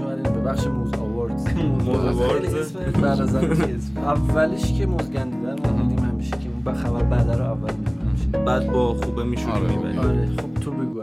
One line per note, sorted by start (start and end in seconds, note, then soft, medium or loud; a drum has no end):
0.00 0.23 C#2 medium
0.00 0.23 E3 medium
0.00 0.23 G#3 medium
0.00 0.23 B3 medium
0.00 0.23 D#4 medium
0.25 1.04 C#2 loud
0.25 1.42 C#2 loud
0.25 1.04 E3 medium
0.25 1.05 G#3 medium
0.25 1.05 B3 medium
0.25 1.05 C#4 loud
0.25 0.56 C#5 medium
0.25 cajon bass loud
0.58 1.09 B4 medium
0.58 cajon bass medium
0.93 cajon slap loud
0.93 cajon slap medium
1.13 cajon slap soft
1.26 1.59 C#2 medium
1.26 1.58 E3 medium
1.26 1.59 G#3 medium
1.26 1.59 B3 medium
1.26 1.59 C#4 loud
1.26 cajon slap soft
1.46 1.58 C#2 medium
1.46 cajon bass medium
1.59 1.77 B1 loud
1.59 2.85 B2 medium
1.59 2.86 E3 medium
1.59 2.86 F#3 medium
1.59 2.86 A3 medium
1.59 2.86 C#4 loud
1.59 cajon slap soft
1.80 cajon bass loud
1.93 2.22 B1 medium
1.93 2.11 G#4 medium
1.93 cajon bass loud
2.13 cajon slap soft
2.28 2.58 A4 medium
2.28 cajon slap loud
2.28 cajon slap medium
2.47 cajon bass loud
2.61 cajon slap soft
2.81 2.93 C2 medium
2.94 3.73 C#2 loud
2.94 4.12 C#2 loud
2.94 3.74 E3 medium
2.94 3.74 G#3 loud
2.94 3.74 B3 medium
2.94 3.74 D#4 medium
2.94 cajon bass loud
3.28 cajon bass loud
3.63 cajon slap loud
3.63 cajon slap medium
3.82 cajon slap soft
3.96 4.27 C#2 loud
3.96 4.27 E3 medium
3.96 4.28 G#3 medium
3.96 4.28 B3 medium
3.96 4.28 D#4 loud
3.96 cajon slap soft
4.16 4.27 B1 medium
4.16 cajon bass medium
4.28 5.23 C#2 medium
4.28 5.23 E3 medium
4.28 5.24 G#3 medium
4.28 5.24 B3 medium
4.28 5.24 D#4 medium
4.28 cajon bass loud
4.50 muted upright bass stroke soft
4.63 4.91 B1 medium
4.63 cajon bass loud
4.82 cajon slap soft
4.99 cajon slap loud
5.16 cajon bass loud
5.30 5.62 C#2 medium
5.30 5.62 E3 medium
5.30 5.63 G#3 medium
5.30 5.63 B3 medium
5.30 5.63 D#4 medium
5.30 cajon slap soft
5.64 6.43 C#2 loud
5.64 6.81 C#2 loud
5.64 6.43 E3 medium
5.64 6.44 G#3 medium
5.64 6.44 B3 medium
5.64 6.44 C#4 loud
5.64 cajon bass loud
5.98 cajon bass medium
6.33 cajon slap loud
6.33 cajon slap medium
6.52 cajon slap soft
6.66 6.98 C#2 medium
6.66 6.97 E3 medium
6.66 6.98 G#3 medium
6.66 6.99 B3 medium
6.66 6.98 C#4 loud
6.66 cajon slap soft
6.85 6.97 C#2 medium
6.85 cajon bass medium
6.98 7.27 B1 loud
6.98 8.25 B2 medium
6.98 8.25 E3 medium
6.98 8.25 F#3 medium
6.98 8.25 A3 medium
6.98 8.25 C#4 loud
6.98 cajon slap soft
7.19 cajon bass medium
7.33 7.61 B1 medium
7.33 cajon bass loud
7.52 cajon slap soft
7.67 7.83 A1 medium
7.67 cajon slap loud
7.67 cajon slap medium
7.86 cajon bass loud
8.00 8.17 B1 medium
8.00 cajon slap soft
8.20 8.32 C2 medium
8.33 9.13 C#2 medium
8.33 9.51 C#2 loud
8.33 9.13 E3 medium
8.33 9.13 G#3 medium
8.33 9.13 B3 medium
8.33 9.13 D#4 loud
8.33 8.64 C#5 loud
8.33 cajon slap soft
8.68 9.18 B4 medium
8.68 cajon slap soft
9.02 cajon slap loud
9.02 cajon slap medium
9.22 cajon slap soft
9.35 9.67 C#2 loud
9.35 9.67 E3 medium
9.35 9.67 G#3 medium
9.35 9.67 B3 medium
9.35 9.67 D#4 loud
9.35 cajon slap soft
9.55 9.67 B1 medium
9.55 cajon bass loud
9.68 10.63 C#2 medium
9.68 10.63 E3 medium
9.68 10.63 G#3 medium
9.68 10.63 B3 medium
9.68 10.63 D#4 medium
9.68 cajon bass loud
9.89 muted upright bass stroke soft
10.03 10.31 B1 medium
10.03 10.21 G#4 medium
10.03 cajon bass loud
10.22 cajon slap soft
10.38 cajon slap loud
10.38 cajon slap medium
10.56 cajon bass loud
10.70 10.93 C#2 medium
10.70 10.93 E3 medium
10.70 10.93 G#3 medium
10.70 10.93 B3 medium
10.70 10.93 D#4 medium
10.70 cajon slap soft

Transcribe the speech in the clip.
اومدین به بخش موز آواردز موز آواردز. اسم اولیش که موز گندیده رو ما میدیم همیشه که اون خبر بعد رو اول میدیم همیشه. بعد با خوبه میشوریم آره، می‌بریم. آره خب تو بگو